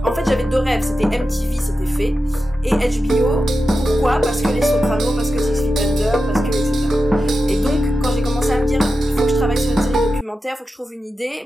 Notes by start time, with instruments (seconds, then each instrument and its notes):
Already playing: detuned saw bass D1, ambient pad D4, felt piano D5
0.06 felt piano C5, ride
0.27 snare
0.44 ride
0.82 ride
1.03 snare
1.20 ride
1.58 ride
1.96 ride
2.16 ride
2.34 ride
2.54 ride
2.71 snare, ride
3.09 detuned saw bass D1, celesta C4, ambient pad D4, felt piano A4, ride, tambourine
3.48 celesta C5, ride, tambourine
3.68 snare, tambourine
3.86 celesta A4, ride, tambourine
4.23 celesta D4, felt piano C5, ride, tambourine
4.43 snare, tambourine, triangle
4.62 celesta C4, felt piano D5, ride, tambourine
4.83 snare, triangle
5.00 celesta C5, ride, tambourine
5.19 tambourine
5.38 celesta A4, ride, tambourine
5.59 ride
5.76 celesta D4, ride, tambourine
5.96 tambourine, triangle
6.14 celesta C4, felt piano C5, ride, tambourine
6.35 snare
6.52 celesta C5, ride, tambourine
6.73 tambourine
6.90 celesta A4, ride, tambourine
7.12 snare
7.28 celesta D4, ride, tambourine
7.48 tambourine, triangle
7.65 celesta C4, ride, tambourine
8.04 celesta C5, ride, tambourine
8.24 ride, tambourine
8.42 celesta A4, ride, tambourine
8.62 ride
8.80 celesta D4, snare, ride, tambourine
9.01 tambourine
9.17 celesta C4, felt piano A4, ride, tambourine
9.56 celesta C5, ride, tambourine
9.77 snare, tambourine
9.94 felt piano A#4, celesta A5, ride, tambourine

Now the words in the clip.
En fait, j'avais deux rêves. C'était MTV, c'était fait, et HBO. Pourquoi? Parce que les Sopranos, parce que Six Feet Under, parce que etc. Et donc, quand j'ai commencé à me dire, il faut que je travaille sur une série documentaire, faut que je trouve une idée.